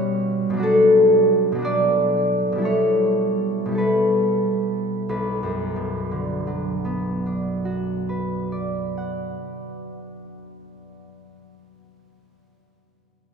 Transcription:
0, 0, Header, 1, 2, 480
1, 0, Start_track
1, 0, Key_signature, 2, "minor"
1, 0, Tempo, 616650
1, 489, Time_signature, 6, 3, 24, 8
1, 489, Tempo, 671892
1, 969, Tempo, 676437
1, 1929, Tempo, 730816
1, 2409, Tempo, 802139
1, 2889, Tempo, 900901
1, 3369, Tempo, 847458
1, 8041, End_track
2, 0, Start_track
2, 0, Title_t, "Harp"
2, 0, Program_c, 0, 46
2, 0, Note_on_c, 0, 47, 46
2, 0, Note_on_c, 0, 55, 39
2, 0, Note_on_c, 0, 61, 37
2, 0, Note_on_c, 0, 62, 39
2, 0, Note_on_c, 0, 66, 37
2, 0, Note_on_c, 0, 71, 66
2, 0, Note_on_c, 0, 73, 65
2, 0, Note_on_c, 0, 74, 61
2, 379, Note_off_c, 0, 47, 0
2, 388, Note_on_c, 0, 47, 42
2, 414, Note_on_c, 0, 54, 38
2, 431, Note_off_c, 0, 62, 0
2, 440, Note_on_c, 0, 62, 40
2, 454, Note_off_c, 0, 66, 0
2, 463, Note_on_c, 0, 66, 41
2, 472, Note_off_c, 0, 55, 0
2, 483, Note_off_c, 0, 61, 0
2, 490, Note_on_c, 0, 69, 70
2, 504, Note_off_c, 0, 73, 0
2, 512, Note_off_c, 0, 71, 0
2, 1116, Note_off_c, 0, 47, 0
2, 1124, Note_on_c, 0, 47, 43
2, 1138, Note_off_c, 0, 54, 0
2, 1146, Note_on_c, 0, 54, 34
2, 1162, Note_off_c, 0, 62, 0
2, 1170, Note_on_c, 0, 62, 33
2, 1187, Note_off_c, 0, 66, 0
2, 1195, Note_on_c, 0, 66, 39
2, 1206, Note_off_c, 0, 74, 0
2, 1214, Note_on_c, 0, 74, 68
2, 1828, Note_off_c, 0, 47, 0
2, 1837, Note_on_c, 0, 47, 41
2, 1858, Note_on_c, 0, 55, 33
2, 1878, Note_on_c, 0, 64, 35
2, 1895, Note_off_c, 0, 69, 0
2, 1904, Note_on_c, 0, 69, 34
2, 1916, Note_off_c, 0, 54, 0
2, 1927, Note_on_c, 0, 73, 63
2, 1928, Note_off_c, 0, 62, 0
2, 1939, Note_off_c, 0, 66, 0
2, 1948, Note_off_c, 0, 74, 0
2, 2564, Note_off_c, 0, 47, 0
2, 2572, Note_on_c, 0, 47, 37
2, 2581, Note_off_c, 0, 55, 0
2, 2588, Note_on_c, 0, 55, 30
2, 2602, Note_off_c, 0, 64, 0
2, 2609, Note_on_c, 0, 64, 31
2, 2620, Note_off_c, 0, 69, 0
2, 2627, Note_on_c, 0, 69, 33
2, 2645, Note_on_c, 0, 71, 47
2, 3356, Note_off_c, 0, 47, 0
2, 3363, Note_off_c, 0, 55, 0
2, 3367, Note_off_c, 0, 71, 0
2, 3371, Note_on_c, 0, 35, 40
2, 3373, Note_off_c, 0, 64, 0
2, 3375, Note_on_c, 0, 71, 37
2, 3381, Note_off_c, 0, 69, 0
2, 3387, Note_off_c, 0, 73, 0
2, 3563, Note_on_c, 0, 42, 37
2, 3751, Note_on_c, 0, 47, 37
2, 3951, Note_on_c, 0, 50, 32
2, 4152, Note_on_c, 0, 54, 35
2, 4366, Note_on_c, 0, 59, 31
2, 4601, Note_on_c, 0, 62, 31
2, 4821, Note_on_c, 0, 66, 31
2, 5063, Note_off_c, 0, 71, 0
2, 5070, Note_on_c, 0, 71, 29
2, 5314, Note_on_c, 0, 74, 28
2, 5571, Note_on_c, 0, 78, 26
2, 5580, Note_off_c, 0, 35, 0
2, 5772, Note_off_c, 0, 42, 0
2, 5960, Note_off_c, 0, 47, 0
2, 6160, Note_off_c, 0, 50, 0
2, 6342, Note_off_c, 0, 54, 0
2, 6556, Note_off_c, 0, 59, 0
2, 6792, Note_off_c, 0, 62, 0
2, 7011, Note_off_c, 0, 66, 0
2, 7083, Note_off_c, 0, 74, 0
2, 7083, Note_off_c, 0, 78, 0
2, 7085, Note_off_c, 0, 71, 0
2, 8041, End_track
0, 0, End_of_file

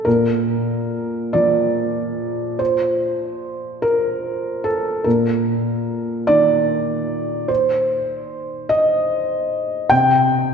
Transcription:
0, 0, Header, 1, 2, 480
1, 0, Start_track
1, 0, Key_signature, -2, "major"
1, 0, Tempo, 849858
1, 33, Time_signature, 6, 3, 24, 8
1, 993, Tempo, 826446
1, 2433, Tempo, 810811
1, 6161, End_track
2, 0, Start_track
2, 0, Title_t, "Felt piano"
2, 0, Program_c, 0, 0
2, 0, Control_c, 0, 64, 127
2, 27, Note_on_c, 0, 70, 68
2, 34, Note_on_c, 0, 46, 49
2, 43, Control_c, 0, 64, 0
2, 131, Control_c, 0, 64, 127
2, 752, Note_off_c, 0, 70, 0
2, 752, Note_on_c, 0, 74, 78
2, 760, Note_on_c, 0, 53, 44
2, 1456, Note_off_c, 0, 46, 0
2, 1476, Note_on_c, 0, 72, 70
2, 1477, Note_off_c, 0, 74, 0
2, 1489, Control_c, 0, 64, 0
2, 1570, Control_c, 0, 64, 127
2, 2192, Note_off_c, 0, 72, 0
2, 2192, Note_on_c, 0, 70, 78
2, 2672, Note_on_c, 0, 69, 76
2, 2674, Note_off_c, 0, 70, 0
2, 2910, Note_on_c, 0, 70, 64
2, 2914, Note_off_c, 0, 69, 0
2, 2917, Note_on_c, 0, 46, 47
2, 2918, Note_off_c, 0, 53, 0
2, 2926, Control_c, 0, 64, 0
2, 3026, Control_c, 0, 64, 127
2, 3637, Note_on_c, 0, 74, 85
2, 3638, Note_off_c, 0, 70, 0
2, 3646, Note_on_c, 0, 51, 43
2, 4338, Note_off_c, 0, 46, 0
2, 4354, Note_on_c, 0, 72, 66
2, 4359, Note_off_c, 0, 74, 0
2, 4370, Control_c, 0, 64, 0
2, 4467, Control_c, 0, 64, 127
2, 5071, Note_on_c, 0, 75, 84
2, 5072, Note_off_c, 0, 72, 0
2, 5782, Note_on_c, 0, 79, 87
2, 5787, Note_off_c, 0, 75, 0
2, 5791, Note_on_c, 0, 48, 47
2, 5792, Note_off_c, 0, 51, 0
2, 5798, Control_c, 0, 64, 0
2, 5892, Control_c, 0, 64, 127
2, 6161, Note_off_c, 0, 48, 0
2, 6161, Note_off_c, 0, 79, 0
2, 6161, End_track
0, 0, End_of_file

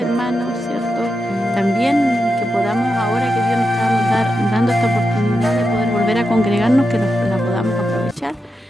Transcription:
0, 0, Header, 1, 6, 480
1, 0, Start_track
1, 0, Tempo, 983607
1, 386, Time_signature, 4, 2, 24, 8
1, 3957, End_track
2, 0, Start_track
2, 0, Title_t, "Synth texture"
2, 0, Program_c, 0, 99
2, 0, Note_on_c, 0, 65, 80
2, 0, Note_on_c, 0, 91, 75
2, 3957, Note_off_c, 0, 65, 0
2, 3957, Note_off_c, 0, 91, 0
2, 3957, End_track
3, 0, Start_track
3, 0, Title_t, "Shakuhachi"
3, 0, Program_c, 1, 77
3, 0, Note_on_c, 1, 75, 87
3, 143, Note_off_c, 1, 75, 0
3, 385, Note_on_c, 1, 77, 103
3, 1335, Note_on_c, 1, 79, 118
3, 1343, Note_off_c, 1, 77, 0
3, 2284, Note_off_c, 1, 79, 0
3, 2287, Note_on_c, 1, 77, 98
3, 2508, Note_off_c, 1, 77, 0
3, 2647, Note_on_c, 1, 75, 88
3, 2762, Note_on_c, 1, 77, 94
3, 2769, Note_off_c, 1, 75, 0
3, 3248, Note_on_c, 1, 74, 95
3, 3256, Note_off_c, 1, 77, 0
3, 3606, Note_on_c, 1, 72, 82
3, 3614, Note_off_c, 1, 74, 0
3, 3719, Note_off_c, 1, 72, 0
3, 3722, Note_on_c, 1, 72, 88
3, 3957, Note_off_c, 1, 72, 0
3, 3957, End_track
4, 0, Start_track
4, 0, Title_t, "Ambient pad"
4, 0, Program_c, 2, 92
4, 0, Note_on_c, 2, 58, 73
4, 0, Note_on_c, 2, 65, 82
4, 0, Note_on_c, 2, 70, 70
4, 0, Note_on_c, 2, 77, 73
4, 383, Note_off_c, 2, 58, 0
4, 385, Note_off_c, 2, 65, 0
4, 386, Note_on_c, 2, 46, 90
4, 504, Note_on_c, 2, 53, 69
4, 941, Note_on_c, 2, 65, 78
4, 1279, Note_off_c, 2, 77, 0
4, 1280, Note_on_c, 2, 58, 85
4, 1358, Note_off_c, 2, 70, 0
4, 2416, Note_on_c, 2, 77, 73
4, 3957, Note_off_c, 2, 46, 0
4, 3957, Note_off_c, 2, 53, 0
4, 3957, Note_off_c, 2, 58, 0
4, 3957, Note_off_c, 2, 65, 0
4, 3957, Note_off_c, 2, 77, 0
4, 3957, End_track
5, 0, Start_track
5, 0, Title_t, "Synth drone"
5, 0, Program_c, 3, 95
5, 0, Note_on_c, 3, 58, 72
5, 0, Note_on_c, 3, 65, 68
5, 3957, Note_off_c, 3, 58, 0
5, 3957, Note_off_c, 3, 65, 0
5, 3957, End_track
6, 0, Start_track
6, 0, Title_t, "Felt piano"
6, 0, Program_c, 4, 0
6, 0, Control_c, 4, 64, 127
6, 0, Note_on_c, 4, 50, 71
6, 0, Note_on_c, 4, 53, 52
6, 0, Note_on_c, 4, 86, 70
6, 391, Control_c, 4, 64, 0
6, 485, Control_c, 4, 64, 127
6, 629, Note_on_c, 4, 55, 57
6, 722, Note_off_c, 4, 53, 0
6, 921, Note_off_c, 4, 50, 0
6, 1162, Note_off_c, 4, 86, 0
6, 2364, Note_off_c, 4, 55, 0
6, 3957, End_track
0, 0, End_of_file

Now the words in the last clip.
hermanos, ¿cierto? También que podamos, ahora que Dios nos está dando, dar- dando esta oportunidad de poder volver a congregarnos, que nos la podamos aprovechar.